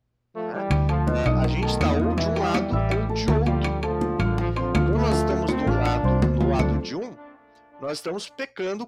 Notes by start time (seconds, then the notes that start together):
0.35 F3 A3
0.53 E3 G3
0.70 D2, high bongo, high conga, high timbale, claves
0.89 D3 F3 A3 A4 A5, high conga, high timbale
1.07 high bongo, high conga, low timbale
1.26 B1 A#2 D3 D#4 D#5 D#6, low conga, high timbale, claves
1.44 B2 D#3, high bongo, high conga
1.62 B2 D#3 A3 A4 A5, high conga, high timbale
1.81 E2 D#4 D#5 D#6, high bongo, low bongo, high conga, high timbale, low timbale, claves
2.00 C#3 F3, high conga
2.17 B2 E3 E4 E5, high bongo, high conga, high timbale
2.35 E3 G3 G4 G5, high bongo, high conga, high timbale
2.54 high bongo, high conga, high timbale, low timbale, claves
2.72 A1 E3 G3 E4 E5 E6, high conga
2.91 high bongo, high conga, high timbale, claves
3.09 A3 A4 A5, high bongo, high conga
3.27 D2 E3 A3, high bongo, low bongo, high conga, high timbale, low timbale
3.46 D3 F3 G3 F4 F5, high bongo, high conga, high timbale
3.64 high bongo, high conga, high timbale, claves
3.83 D3 F3 A3 A4 A5, high conga, high timbale
4.01 high bongo, high conga, low timbale
4.19 A1 A#2 D3 F4 F5 F6, low conga, high timbale, claves
4.38 D3 F3, high bongo, high conga
4.56 D3 F3 C4 C5 C6, high conga, high timbale
4.74 D2 F4 F5 F6, high bongo, low bongo, high conga, high timbale, low timbale, claves
4.93 F3 A3, high conga
5.11 F3 F4 F5, high bongo, high conga, high timbale
5.30 A3 A4 A5, high bongo, high conga, high timbale
5.48 A3 C4, high bongo, high conga, low timbale, claves
5.66 A1 A#3 D4 F4 F5 F6, high conga, low timbale
5.85 high bongo, high conga, claves
6.03 C2 C4 C5 C6, high bongo, high conga
6.22 D2, high bongo, low bongo, high conga, low timbale
6.40 F3 F4 F5, high bongo, high conga, low timbale
6.59 D2 D3 A3 C4 D4 F4 A4, low bongo, low conga, low timbale, claves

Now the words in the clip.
Né? Uh, a gente está ou de um lado ou de outro. E quando nós estamos do um lado, no lado de um, nós estamos pecando